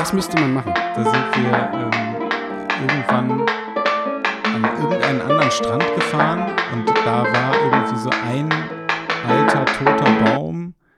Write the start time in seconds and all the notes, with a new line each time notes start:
Already playing: F3
0.19 E4
0.29 F4
0.37 E4, clap
0.67 F4
0.76 F4, clap
0.95 A3
1.05 A4
1.14 G4, clap
1.33 A3, clap
1.44 G4
1.53 G2 F4, clap
1.73 E4
1.93 F4, clap
2.12 A#3
2.20 E4 F4
2.26 E4
2.31 G4, clap
2.50 G3
2.70 clap
2.88 G2, clap
3.09 A3, clap
3.29 A4
3.38 A#4
3.48 A4, clap
3.67 E4
3.76 D5
3.85 D5, clap
4.05 C#4
4.25 G3, clap
4.44 A3, clap
4.63 A#2
4.81 A#4
4.91 C#5
5.01 A#4, clap
5.29 D5
5.40 D5, clap
5.59 A#3
5.79 D3, clap
5.99 E3, clap
6.17 F3 A3 F4 C5, clap
6.37 F4
6.47 G4
6.58 F4, clap
6.77 A3
6.87 A4
6.96 A4, clap
7.14 A3
7.24 C5
7.34 F3, clap
7.52 G3 A#4, clap
7.71 A2 A4
8.12 E4, clap
8.31 E4
8.51 clap
8.70 E3
8.89 clap
9.08 E3, clap
9.28 A2 C#3 E3 A3 C#4 A4
9.48 E3 A3 C#4, clap
9.66 muted nylon-string guitar stroke, clap
9.85 E3 A3 C#4 A4, clap
10.05 A2 C#3 E3 A3 C#4 A4, clap
10.25 E3 A3 C#4 A4, clap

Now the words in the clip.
Das müsste man machen. Da sind wir ähm, irgendwann an irgendeinen anderen Strand gefahren und da war irgendwie so ein alter toter Baum,